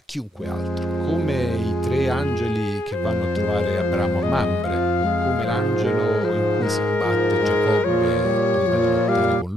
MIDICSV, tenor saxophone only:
0, 0, Header, 1, 2, 480
1, 0, Start_track
1, 0, Key_signature, -4, "minor"
1, 0, Tempo, 843882
1, 193, Time_signature, 3, 2, 24, 8
1, 1151, Tempo, 916031
1, 1631, Tempo, 847458
1, 2591, Tempo, 797872
1, 4031, Tempo, 827586
1, 5418, End_track
2, 0, Start_track
2, 0, Title_t, "Tenor saxophone"
2, 0, Program_c, 0, 66
2, 193, Note_on_c, 0, 56, 27
2, 1432, Note_off_c, 0, 56, 0
2, 1631, Note_on_c, 0, 53, 34
2, 1874, Note_on_c, 0, 56, 30
2, 1882, Note_off_c, 0, 53, 0
2, 2115, Note_on_c, 0, 53, 30
2, 2123, Note_off_c, 0, 56, 0
2, 2358, Note_on_c, 0, 56, 27
2, 2366, Note_off_c, 0, 53, 0
2, 2591, Note_off_c, 0, 56, 0
2, 2595, Note_on_c, 0, 53, 33
2, 2838, Note_on_c, 0, 56, 30
2, 2847, Note_off_c, 0, 53, 0
2, 3070, Note_off_c, 0, 56, 0
2, 3073, Note_on_c, 0, 53, 34
2, 3311, Note_on_c, 0, 56, 34
2, 3320, Note_off_c, 0, 53, 0
2, 3552, Note_on_c, 0, 53, 35
2, 3561, Note_off_c, 0, 56, 0
2, 3791, Note_on_c, 0, 56, 39
2, 3800, Note_off_c, 0, 53, 0
2, 4025, Note_off_c, 0, 56, 0
2, 4029, Note_on_c, 0, 53, 38
2, 4265, Note_on_c, 0, 56, 36
2, 4274, Note_off_c, 0, 53, 0
2, 4494, Note_off_c, 0, 56, 0
2, 4497, Note_on_c, 0, 53, 40
2, 4741, Note_on_c, 0, 55, 38
2, 4749, Note_off_c, 0, 53, 0
2, 4980, Note_on_c, 0, 53, 38
2, 4988, Note_off_c, 0, 55, 0
2, 5223, Note_on_c, 0, 55, 43
2, 5232, Note_off_c, 0, 53, 0
2, 5396, Note_off_c, 0, 55, 0
2, 5418, End_track
0, 0, End_of_file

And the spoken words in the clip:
chiunque altro. Come i tre angeli che vanno a trovare Abramo a Mambre, o come l'angelo in cui si imbatte Giacobbe prima di lottare con